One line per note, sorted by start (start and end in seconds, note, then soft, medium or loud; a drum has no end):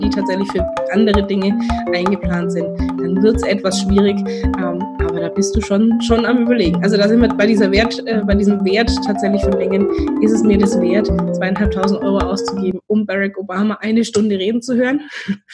0.00 0.40 C4 medium
0.00 0.22 A4 medium
0.04 calabash thump medium
0.13 calabash click soft
0.22 0.77 A#5 medium
0.41 calabash click soft
0.49 calabash click soft
0.58 1.14 E5 medium
0.58 calabash thump medium
0.58 calabash click soft
0.68 calabash click soft
0.77 1.32 C5 medium
0.77 calabash click medium
0.96 1.14 G4 medium
1.14 1.69 D5 medium
1.14 calabash thump medium
1.14 calabash click medium
1.24 calabash click soft
1.33 calabash click soft
1.42 calabash click soft
1.50 1.87 A#3 medium
1.60 calabash click soft
1.69 2.24 F5 medium
1.69 calabash thump medium
1.69 calabash click medium
1.78 calabash click soft
1.87 2.24 F4 medium
1.87 2.42 C5 medium
2.06 calabash click medium
2.15 calabash click soft
2.23 2.60 F3 medium
2.23 calabash thump medium
2.34 calabash click soft
2.42 2.97 G4 medium
2.60 3.16 D5 medium
2.79 3.15 C4 medium
2.79 calabash thump medium
2.89 calabash click soft
2.98 3.53 G4 medium
3.16 3.35 C4 medium
3.34 3.90 A#4 medium
3.34 calabash thump medium
3.43 calabash click soft
3.53 calabash click soft
3.72 4.07 G3 medium
3.80 calabash click soft
3.89 4.45 G4 medium
3.89 calabash thump medium
3.98 calabash click soft
4.08 4.45 G3 medium
4.17 calabash click soft
4.26 4.63 A#4 medium
4.26 calabash click soft
4.43 4.81 C4 medium
4.43 calabash thump medium
4.54 calabash click soft
4.62 5.17 D5 medium
4.81 5.36 A5 medium
4.99 5.35 G4 medium
4.99 calabash thump medium
5.09 calabash click soft
5.18 5.73 D5 medium
5.36 5.55 G4 medium
5.55 calabash thump medium
5.63 calabash click soft
5.72 calabash click soft
5.91 6.26 A#3 medium
6.00 calabash click soft
6.09 6.65 A#4 medium
6.09 calabash thump medium
6.19 calabash click soft
6.28 6.65 A#3 medium
6.38 calabash click soft
6.46 6.84 D5 medium
6.46 calabash click soft
6.65 7.02 F3 medium
6.65 calabash thump medium
6.74 calabash click soft
6.83 7.38 G4 medium
7.02 7.58 D5 medium
7.20 7.56 C4 medium
7.20 calabash thump medium
7.30 calabash click soft
7.39 7.95 G4 medium
7.57 7.76 C4 medium
7.76 8.32 A#4 medium
7.76 calabash thump medium
7.85 calabash click soft
7.94 calabash click soft
8.13 8.49 G3 medium
8.23 calabash click soft
8.31 8.87 G4 medium
8.31 calabash thump medium
8.50 8.87 G3 medium
8.60 calabash click soft
8.69 9.06 A#4 medium
8.69 calabash click soft
8.87 9.24 C4 medium
8.87 calabash thump medium
8.97 9.14 A5 medium
8.97 calabash click soft
9.06 9.23 G5 medium
9.06 calabash click soft
9.15 9.32 F5 medium
9.25 9.42 E5 medium
9.34 9.51 D5 medium
9.43 9.70 G4 medium
9.43 9.61 C5 medium
9.43 calabash thump medium
9.52 9.69 A#4 medium
9.52 calabash click soft
9.62 9.79 A4 medium
9.71 9.79 G4 medium
9.71 calabash click soft
9.80 9.98 F4 medium
9.80 9.99 G4 medium
9.89 10.07 E4 medium
9.89 calabash click soft
9.98 10.15 D4 medium
9.98 calabash thump medium
10.07 10.25 C4 medium
10.07 calabash click soft
10.16 10.34 D4 medium
10.16 calabash click soft
10.26 10.43 E4 medium
10.26 calabash click soft
10.35 10.71 A#3 medium
10.35 10.52 F4 medium
10.45 10.62 G4 medium
10.53 10.71 A4 medium
10.53 calabash thump medium
10.63 10.80 A#4 medium
10.63 calabash click soft
10.72 11.09 A#3 medium
10.72 10.90 C5 medium
10.81 10.99 E4 medium
10.90 11.08 F4 medium
11.00 11.17 G4 medium
11.00 calabash click soft
11.09 11.46 F3 medium
11.09 calabash thump medium
11.19 calabash click soft
11.27 11.83 C5 medium
11.56 calabash click soft
11.65 11.82 A4 medium
11.65 calabash thump medium
11.83 12.39 A4 medium
11.83 calabash click medium
11.93 calabash click soft
12.01 12.20 C4 medium
12.20 12.37 A#4 medium
12.20 calabash thump medium
12.20 calabash click medium
12.38 12.71 A#4 medium
12.48 calabash click soft
12.57 12.71 G3 medium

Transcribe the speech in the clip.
die tatsächlich für andere Dinge eingeplant sind, dann wird es etwas schwierig. Ähm, aber da bist du schon, schon am Überlegen. Also da sind wir bei dieser Wert, äh, bei diesem Wert tatsächlich von Dingen, ist es mir das wert, zweieinhalbtausend Euro auszugeben, um Barack Obama eine Stunde reden zu hören?